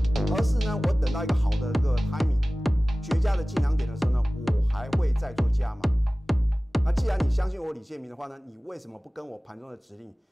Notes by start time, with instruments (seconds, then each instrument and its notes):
Already playing: ambient pad G#2 D#3
0.05 closed hi-hat
0.16 analog synth bass G#1, open hi-hat
0.27 closed hi-hat
0.38 kick
0.61 open hi-hat
0.84 kick
1.07 open hi-hat
1.29 kick
1.52 open hi-hat
1.75 kick
1.97 open hi-hat
2.20 kick
2.43 open hi-hat
2.66 kick
2.88 open hi-hat
3.11 kick
3.34 open hi-hat
3.57 kick, open hi-hat
3.79 open hi-hat
4.02 kick
4.25 open hi-hat
4.47 kick
4.70 open hi-hat
4.93 kick
5.16 open hi-hat
5.38 kick
5.61 open hi-hat
5.84 kick
6.07 open hi-hat
6.29 kick
6.52 open hi-hat
6.75 kick
6.97 kick, open hi-hat
7.20 kick, open hi-hat
7.43 open hi-hat